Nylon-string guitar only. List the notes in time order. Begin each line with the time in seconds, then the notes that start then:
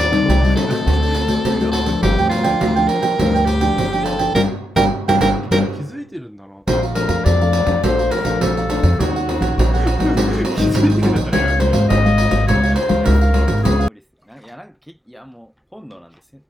Already playing: A2
0.11 G3 C4 D#4
0.28 A2
0.43 G3 C4 D#4
0.69 A3 C4 F#4
0.86 D3
1.28 A3 C4 F#4
1.45 A2
1.60 A3 C4 F#4
1.86 F3 A#3 D4
2.03 G2
2.44 F3 A#3 D4
2.62 D3
2.77 F3 A#3 D4
3.03 F3 A#3 D4
3.20 G2 F3 A#3 D4
3.61 F3 A#3 D4
3.78 D3
3.93 F3 A#3 D4
4.19 F3 A#3 D4
4.36 G3 A#3 D4
4.76 G3 A#3 D4
5.09 G3 A#3 D4
5.21 G3 A#3 D4
5.51 G3 A#3 D4
6.68 A#2
6.96 F3 A3 D4
7.26 F2
7.41 F3 A3 D4
7.66 F3 A3 D4
7.84 A#2 F3 A3 D4
8.25 F3 A3 D4
8.43 F2
8.70 F3 A3 D4
9.01 D#3 A#3 C#4 F#4
9.29 A#3 C#4 F#4
9.60 A#2
9.75 A#3 C#4 F#4
10.01 F#3 C4 D#4
10.17 G#2
10.59 F#3 C4 D#4
10.76 D#3
11.03 F#3 C4 D#4
11.32 C#3 G#3 A#3 F4
11.61 G#3 A#3 F4
11.90 G#2
12.05 G#3 A#3 F4
12.31 G#3 A#3 F4
12.48 C#3 G#3 A#3 F4
12.89 G#3 A#3 F4
13.06 G#2
13.34 G#3 A#3 F4
13.64 C#3 G#3 B3 F4